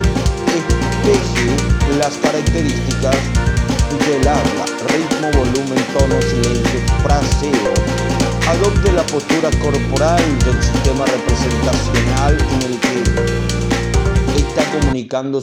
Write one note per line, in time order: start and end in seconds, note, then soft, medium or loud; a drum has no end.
0.00 0.21 A#1 medium
0.00 1.76 G3 medium
0.00 0.09 G3 medium
0.00 5.29 F4 loud
0.00 1.45 F4 loud
0.00 1.45 G4 medium
0.00 1.77 A#4 loud
0.00 1.45 A#4 loud
0.00 kick loud
0.00 closed hi-hat soft
0.00 ride loud
0.15 snare medium
0.15 closed hi-hat soft
0.25 kick medium
0.25 closed hi-hat medium
0.25 ride medium
0.37 closed hi-hat soft
0.47 snare loud
0.47 clap loud
0.47 closed hi-hat soft
0.47 ride medium
0.59 1.02 G3 medium
0.59 closed hi-hat soft
0.69 1.75 A#1 medium
0.69 kick loud
0.69 closed hi-hat medium
0.69 ride medium
0.81 snare medium
0.81 closed hi-hat soft
0.92 closed hi-hat soft
0.92 ride medium
1.04 snare medium
1.04 closed hi-hat soft
1.14 1.23 D4 medium
1.14 snare loud
1.14 closed hi-hat medium
1.14 ride medium
1.26 closed hi-hat soft
1.36 1.57 A#3 medium
1.36 clap loud
1.36 closed hi-hat soft
1.36 ride medium
1.48 1.54 F4 medium
1.48 1.54 G4 medium
1.48 1.54 A#4 loud
1.48 snare soft
1.48 closed hi-hat soft
1.58 1.67 D4 medium
1.58 closed hi-hat medium
1.58 ride medium
1.70 1.79 F4 medium
1.70 kick loud
1.70 closed hi-hat soft
1.80 5.29 A#3 medium
1.80 1.86 A#3 medium
1.80 5.29 D4 medium
1.80 1.87 D4 loud
1.80 1.87 F4 medium
1.80 1.87 A#4 loud
1.80 kick loud
1.80 closed hi-hat soft
1.80 ride medium
1.92 snare soft
1.92 closed hi-hat soft
2.02 closed hi-hat medium
2.02 ride medium
2.14 closed hi-hat soft
2.24 snare loud
2.24 clap loud
2.24 closed hi-hat soft
2.24 ride medium
2.36 2.79 A#3 medium
2.36 snare medium
2.46 3.74 A#1 medium
2.46 kick loud
2.46 closed hi-hat medium
2.46 ride medium
2.58 closed hi-hat soft
2.58 ride soft
2.69 closed hi-hat soft
2.69 ride medium
2.91 3.00 F4 medium
2.91 closed hi-hat medium
2.91 ride medium
3.02 closed hi-hat soft
3.13 3.34 C4 medium
3.13 snare loud
3.13 clap loud
3.13 closed hi-hat soft
3.13 ride loud
3.25 closed hi-hat soft
3.35 3.41 D4 medium
3.35 3.41 F4 medium
3.35 3.44 F4 medium
3.35 3.41 A#4 loud
3.35 kick medium
3.35 closed hi-hat medium
3.35 ride medium
3.46 3.56 G4 medium
3.46 kick loud
3.46 closed hi-hat soft
3.57 3.62 A#3 medium
3.57 4.98 D4 loud
3.57 4.98 F4 medium
3.57 4.98 A#4 loud
3.57 kick loud
3.57 closed hi-hat soft
3.57 ride medium
3.68 snare medium
3.68 closed hi-hat soft
3.79 kick loud
3.79 closed hi-hat medium
3.79 ride medium
3.90 closed hi-hat soft
4.01 snare loud
4.01 clap loud
4.01 closed hi-hat soft
4.01 ride medium
4.12 4.55 A#3 medium
4.12 closed hi-hat soft
4.23 4.45 D2 medium
4.23 kick loud
4.23 closed hi-hat medium
4.23 ride loud
4.23 ride medium
4.35 snare medium
4.35 closed hi-hat soft
4.45 snare loud
4.45 closed hi-hat soft
4.45 ride medium
4.57 snare soft
4.57 closed hi-hat soft
4.66 4.76 F4 medium
4.66 closed hi-hat medium
4.66 ride medium
4.78 closed hi-hat soft
4.78 ride soft
4.89 5.10 C4 medium
4.89 snare loud
4.89 clap loud
4.89 closed hi-hat soft
4.89 ride medium
5.01 5.07 D4 medium
5.01 5.07 F4 medium
5.01 5.07 A#4 medium
5.01 snare soft
5.01 closed hi-hat soft
5.11 5.20 F4 medium
5.11 snare loud
5.11 closed hi-hat medium
5.11 ride medium
5.22 5.32 G4 medium
5.22 closed hi-hat soft
5.33 5.49 G1 loud
5.33 8.82 G3 medium
5.33 5.39 G3 medium
5.33 7.08 F4 medium
5.33 5.40 F4 loud
5.33 5.40 G4 medium
5.33 8.82 A#4 loud
5.33 5.40 A#4 loud
5.33 kick loud
5.33 closed hi-hat soft
5.33 ride loud
5.44 snare soft
5.44 closed hi-hat soft
5.55 closed hi-hat medium
5.55 ride medium
5.67 closed hi-hat soft
5.77 snare loud
5.77 clap loud
5.77 closed hi-hat soft
5.77 ride medium
5.88 6.32 G3 medium
5.88 snare medium
5.99 7.27 A#1 medium
5.99 kick loud
5.99 closed hi-hat medium
5.99 ride medium
6.10 6.21 A#4 medium
6.10 closed hi-hat soft
6.10 ride soft
6.21 closed hi-hat soft
6.21 ride loud
6.43 6.53 D4 medium
6.43 closed hi-hat medium
6.43 ride medium
6.55 closed hi-hat soft
6.65 6.87 A#3 medium
6.65 snare loud
6.65 clap loud
6.65 closed hi-hat soft
6.65 ride loud
6.77 closed hi-hat soft
6.88 6.97 D4 medium
6.88 6.94 F4 loud
6.88 6.94 G4 medium
6.88 6.94 A#4 loud
6.88 kick loud
6.88 closed hi-hat medium
6.88 ride medium
6.99 7.09 F4 medium
6.99 kick loud
6.99 closed hi-hat soft
7.09 7.15 G3 medium
7.09 8.51 F4 loud
7.09 8.84 G4 medium
7.09 8.51 G4 medium
7.09 8.51 A#4 loud
7.09 kick loud
7.09 closed hi-hat soft
7.09 ride medium
7.21 snare medium
7.21 closed hi-hat soft
7.31 kick loud
7.31 closed hi-hat medium
7.31 ride medium
7.43 closed hi-hat soft
7.54 snare loud
7.54 clap loud
7.54 closed hi-hat soft
7.54 ride medium
7.65 8.09 G3 medium
7.65 8.27 C5 medium
7.65 closed hi-hat soft
7.76 8.82 A#1 medium
7.76 kick loud
7.76 closed hi-hat medium
7.76 ride medium
7.87 snare medium
7.87 closed hi-hat soft
7.98 closed hi-hat soft
7.98 ride medium
8.09 snare medium
8.09 closed hi-hat soft
8.20 8.29 D4 medium
8.20 snare loud
8.20 closed hi-hat medium
8.20 ride medium
8.32 closed hi-hat soft
8.42 8.63 A#3 medium
8.42 clap loud
8.42 closed hi-hat soft
8.42 ride loud
8.53 8.60 F4 medium
8.53 8.60 G4 medium
8.53 8.60 A#4 medium
8.53 snare soft
8.53 closed hi-hat soft
8.64 8.73 D4 medium
8.64 closed hi-hat medium
8.64 ride medium
8.76 8.85 F4 medium
8.76 kick loud
8.76 closed hi-hat soft
8.86 12.35 A#3 medium
8.86 8.92 A#3 medium
8.86 12.35 D4 medium
8.86 8.93 D4 loud
8.86 10.61 F4 medium
8.86 8.93 F4 medium
8.86 8.93 A#4 loud
8.86 kick loud
8.86 closed hi-hat soft
8.86 ride medium
8.97 snare soft
8.97 closed hi-hat soft
9.08 closed hi-hat medium
9.08 ride medium
9.20 closed hi-hat soft
9.30 snare loud
9.30 clap loud
9.30 closed hi-hat soft
9.30 ride medium
9.42 9.85 A#3 medium
9.42 snare medium
9.52 10.80 A#1 medium
9.52 kick loud
9.52 closed hi-hat medium
9.52 ride medium
9.64 closed hi-hat soft
9.64 ride soft
9.74 closed hi-hat soft
9.74 ride medium
9.96 10.06 F4 medium
9.96 closed hi-hat medium
9.96 ride medium
10.08 closed hi-hat soft
10.18 10.40 C4 medium
10.18 snare loud
10.18 clap loud
10.18 closed hi-hat soft
10.18 ride medium
10.30 closed hi-hat soft
10.40 10.47 D4 medium
10.40 10.50 F4 medium
10.40 10.47 F4 medium
10.40 10.47 A#4 loud
10.40 kick loud
10.40 closed hi-hat medium
10.40 ride medium
10.52 10.62 G4 medium
10.52 kick medium
10.52 closed hi-hat soft
10.62 10.68 A#3 medium
10.62 11.82 D4 loud
10.62 11.82 F4 medium
10.62 12.37 G4 loud
10.62 11.82 A#4 loud
10.62 kick loud
10.62 closed hi-hat soft
10.62 ride medium
10.74 snare medium
10.74 closed hi-hat soft
10.85 kick loud
10.85 closed hi-hat medium
10.85 ride medium
10.96 closed hi-hat soft
11.07 snare loud
11.07 clap loud
11.07 closed hi-hat soft
11.07 ride medium
11.18 11.61 A#3 medium
11.18 closed hi-hat soft
11.28 11.73 D2 medium
11.28 kick medium
11.28 closed hi-hat medium
11.28 ride medium
11.40 snare medium
11.40 closed hi-hat soft
11.50 closed hi-hat soft
11.50 ride loud
11.63 snare medium
11.63 closed hi-hat soft
11.73 11.95 G1 medium
11.73 11.82 F4 medium
11.73 snare loud
11.73 closed hi-hat medium
11.73 ride medium
11.85 11.90 D4 loud
11.85 11.90 F4 medium
11.85 11.90 C5 loud
11.85 closed hi-hat soft
11.95 12.34 A#1 medium
11.95 12.16 C4 medium
11.95 clap loud
11.95 closed hi-hat soft
11.95 ride medium
12.07 snare soft
12.07 closed hi-hat soft
12.17 12.26 F4 medium
12.17 closed hi-hat medium
12.17 ride medium
12.28 12.38 G4 medium
12.28 kick medium
12.28 closed hi-hat soft
12.39 12.55 G1 loud
12.39 14.93 G3 medium
12.39 12.45 G3 medium
12.39 14.93 F4 medium
12.39 12.46 F4 loud
12.39 12.46 G4 medium
12.39 14.93 A#4 loud
12.39 12.46 A#4 loud
12.39 kick loud
12.39 closed hi-hat soft
12.39 ride loud
12.51 snare soft
12.51 closed hi-hat soft
12.61 closed hi-hat medium
12.61 ride medium
12.73 closed hi-hat soft
12.83 snare loud
12.83 clap loud
12.83 closed hi-hat soft
12.83 ride medium
12.95 13.38 G3 medium
12.95 snare medium
13.05 14.33 A#1 medium
13.05 kick loud
13.05 closed hi-hat medium
13.05 ride medium
13.17 13.27 A#4 medium
13.17 closed hi-hat soft
13.17 ride soft
13.27 closed hi-hat soft
13.27 ride medium
13.49 13.59 D4 medium
13.49 closed hi-hat medium
13.49 ride medium
13.61 closed hi-hat soft
13.71 13.93 A#3 medium
13.71 snare loud
13.71 clap loud
13.71 closed hi-hat soft
13.71 ride medium
13.83 closed hi-hat soft
13.94 14.03 D4 medium
13.94 14.00 F4 medium
13.94 14.00 G4 medium
13.94 14.01 G4 medium
13.94 14.00 A#4 loud
13.94 kick loud
13.94 closed hi-hat medium
13.94 ride medium
14.05 14.15 F4 medium
14.05 14.12 G4 medium
14.05 kick medium
14.05 closed hi-hat soft
14.15 14.21 G3 medium
14.15 14.93 F4 loud
14.15 14.93 G4 medium
14.15 14.93 A#4 loud
14.15 kick loud
14.15 closed hi-hat soft
14.15 ride medium
14.27 snare medium
14.27 closed hi-hat soft
14.38 kick loud
14.38 closed hi-hat medium
14.38 ride medium
14.50 closed hi-hat soft
14.59 snare loud
14.59 clap loud
14.59 closed hi-hat soft
14.59 ride medium
14.71 14.93 G3 medium
14.71 closed hi-hat soft
14.82 14.93 A#1 medium
14.82 kick medium
14.82 closed hi-hat medium
14.82 ride medium